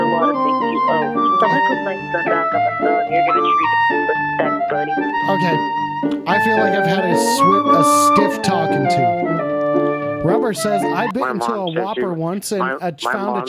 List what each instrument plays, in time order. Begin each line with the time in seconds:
Already playing: upright bass G1, trombone A#3, flute A#5
0.04 nylon-string guitar D4 G4 A#4
0.20 trombone D4, flute D6
0.32 upright bass D2, trombone C4, flute C6
0.59 trombone A#3, nylon-string guitar D4 G4 A#4, flute A#5
0.73 flute C6
0.81 trombone C4
0.87 upright bass G1, trombone A#3, flute A#5
1.01 flute G5
1.15 upright bass G2, nylon-string guitar D4 G4 A#4, flute D6
1.29 trombone F#3
1.42 upright bass F#2, trombone G3, flute A#5
1.70 upright bass D2, nylon-string guitar D4 G4 A#4, flute A5
1.97 upright bass D2
2.24 nylon-string guitar D4 F4 A4, flute E5
2.52 upright bass A1, flute F5
2.67 flute E5
2.79 nylon-string guitar D4 F4 A4, flute F5
3.07 upright bass D2, flute F5
3.28 flute E6
3.34 nylon-string guitar D4 F4 A4, flute D6
3.60 upright bass A1, flute A#5
3.89 nylon-string guitar D4 F4 A4, flute A5
4.15 upright bass G1
4.42 nylon-string guitar D4 G4 A#4, flute E5
4.58 flute F5
4.68 upright bass D2
4.72 flute G5
4.87 flute G5
4.96 nylon-string guitar D4 G4 A#4, flute A5
5.12 flute A#5
5.22 upright bass G1
5.51 nylon-string guitar D4 G4 A#4
5.77 upright bass G1
6.03 nylon-string guitar D4 G4 A#4
6.29 upright bass A1, trombone A3, flute A5
6.52 trombone A3, nylon-string guitar C#4
6.56 trombone G3, nylon-string guitar E4 A4, flute G5
6.84 upright bass E2
6.97 trombone A3, flute A5
7.09 trombone A#3, nylon-string guitar C#4 E4 A4, flute A#5
7.24 flute A#5
7.35 upright bass A1, trombone C#4, flute C#6
7.49 trombone D4, flute D6
7.63 nylon-string guitar C#4 E4 A4, trombone D4, flute D6
7.90 upright bass A1
8.16 nylon-string guitar C#4 E4 A4, flute A#5
8.30 trombone A3, flute A5
8.43 upright bass A#1, trombone G3, flute G5
8.69 nylon-string guitar D4 F4 A#4
8.84 trombone F3, flute F5
8.97 upright bass A1
9.22 nylon-string guitar D4 F4 A#4, flute E5
9.26 trombone E3
9.36 trombone D3, flute D5
9.49 upright bass D2
9.73 nylon-string guitar D4 F4 A4
10.02 upright bass A1
10.29 nylon-string guitar D4 F4 A4
10.54 upright bass D2, flute E5
10.69 flute F5
10.80 nylon-string guitar D4 F4 A4, flute A#5
10.94 flute A5
11.06 flute C6